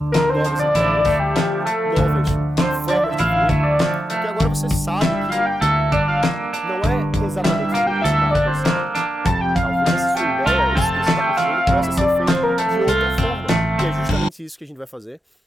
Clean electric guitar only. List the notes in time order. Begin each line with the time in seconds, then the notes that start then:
Already playing: D3
0.14 D3
0.45 F3
0.75 E4
1.05 A3
1.36 F3
1.66 A3
1.97 D3
2.58 D3
2.89 F3
3.19 E4
3.49 A3
3.80 F3
4.10 A3
4.41 G2
5.01 G3
5.32 A#3
5.61 A4
5.92 D4
6.23 A#3
6.53 D4
6.83 G2
7.44 G3
7.74 A#3
8.04 A4
8.34 D4
8.64 A#3
8.95 D4
9.25 F2
9.86 F3
10.16 A3
10.46 F4
10.76 C4
11.07 A3
11.37 C4
11.68 F2
12.28 F3
12.59 A3
12.89 F4
13.18 C4
13.49 A3
13.79 C4
14.09 G2